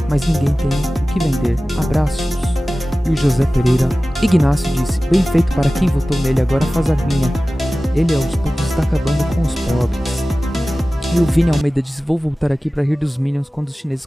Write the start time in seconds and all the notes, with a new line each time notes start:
Already playing: C4 F4 G#4, sub drop
0.10 F1 F3, shaker
0.22 F1 F3 F4 F5, open hi-hat
0.34 F2 F3 F4, shaker
0.46 E3 F3 E4, kick, shaker
0.59 F1 F3 C4 C5, shaker
0.71 F1 F3 F4, open hi-hat
0.83 F1 C4 F4 F5, shaker
0.96 F3 F4, kick, shaker
1.08 F1 F3 C4 C5, shaker
1.20 F1 F3 F4 F5, open hi-hat, mid tom
1.33 F1 F3 C4 F4, shaker
1.45 F3 F4, kick, shaker
1.57 G1 G#3, shaker
1.69 F1 F3 F4 F5, open hi-hat
1.82 F1 F3 G3 F4, mid tom, shaker
1.94 E3 F3 E4, kick, shaker
2.06 F1 F3 C4 C5, shaker
2.19 F1 F3 F4, open hi-hat
2.31 F1 F4 F5, shaker
2.43 F3 F4, kick, shaker
2.56 F1 F3 C4 C5, shaker
2.68 F1 G3 F4 F5, open hi-hat, mid tom
2.80 F1 F3 F4, shaker
2.92 F3 F4, kick, shaker
3.05 F1 C4, shaker
3.17 F1 F3 F4 F5, open hi-hat
3.29 F1 F3 F4, shaker
3.42 E3 E4 F4, kick, shaker
3.54 F1 F3 C4 C5, shaker
3.66 F1 F3 F4, open hi-hat
3.79 F1 F3 F4 F5, mid tom, shaker
3.91 F3 E4 F4, kick, shaker
4.03 F1 F3 C4 C5, shaker
4.15 F1 F3 F4 F5, open hi-hat
4.28 F2 F3 F4, shaker
4.40 F3 F4, kick, shaker
4.52 F1 F3, shaker
4.64 F1 F3 F4 F5, open hi-hat
4.77 F1 F3 F4, shaker
4.89 E3 F3 E4, kick, shaker
5.02 F1 F3 C4 C5, shaker
5.14 F1 F3 F4, open hi-hat, mid tom
5.26 F1 F4 F5, shaker
5.38 F3 F4, kick, shaker
5.51 G1 C4 C#4 C5, shaker
5.63 F1 F3 F4 F5, open hi-hat
5.75 F1 F3 C4 F4, mid tom, shaker
5.87 F3 F4, kick, shaker
6.00 F1 F3, shaker
6.12 F1 F3 F4 F5, open hi-hat
6.25 F1 F3 F4, shaker
6.37 E3 F3 E4, kick, shaker
6.49 F1 F3 C4 C5, shaker
6.61 F1 F3 A#3 F4, open hi-hat, mid tom
6.74 F1 F3 F4, shaker
6.86 F3 G#4 G#5, kick, shaker
6.98 F2 F3 A#3 F4, shaker
7.10 G1 F3 G#3 G#4, open hi-hat, mid tom
7.23 F1 F3 F4, shaker
7.35 E3 E4 G4, kick, shaker
7.47 C2 G3 C4 C5, shaker
7.60 C2 G3 E4 E5, open hi-hat, ride
7.72 C2 E3 G3 E4, mid tom, shaker
7.84 C4 C5, kick, shaker
7.97 C2 G3, shaker
8.09 C2 G3 E4 E5, open hi-hat, ride
8.21 G1 E3 E4, shaker
8.33 E3 G3 E4, kick, shaker
8.46 C2 G3 C4 C5, shaker
8.58 C2 E3 G3 E4, open hi-hat, ride
8.70 C2 E4 E5, shaker
8.83 E3 G3 E4, kick, shaker
8.95 C2 G3 C4 C5, shaker
9.07 C2 G3 E4 E5, open hi-hat, mid tom, ride
9.19 C2 E3 E4, shaker
9.32 G3 C4 C5, kick, shaker
9.44 C#2 C4, shaker
9.56 C2 G3 E4 E5, open hi-hat, ride
9.69 C2 E3 A#3 E4, mid tom, shaker
9.81 E3 G3 E4, kick, shaker
9.93 C2 G3 C4 C5, shaker
10.05 C2 E3 G3 E4, open hi-hat, ride
10.18 C2 E4 E5, shaker
10.30 E3 G3 E4, kick, shaker
10.43 C2 G3 C4 C5, shaker
10.55 C2 A#3 E4 E5, open hi-hat, mid tom, ride
10.67 C2 E3 G3 E4, shaker
10.79 G3 C4 C5, kick, shaker
10.92 C2 E4, shaker
11.04 C2 G3 E4 E5, open hi-hat, ride
11.16 C2 E3 G3 E4, shaker
11.28 E3 C4 E4, kick, shaker
11.41 C2 C3 C4 C5, shaker
11.53 C2 C3 E3 E4, open hi-hat, ride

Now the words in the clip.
mas ninguém tem o que vender. Abraços. E o José Pereira Ignácio disse: Bem feito para quem votou nele, agora faz arminha. Ele aos poucos está acabando com os pobres. E o Vini Almeida disse: Vou voltar aqui para rir dos Minions quando os chineses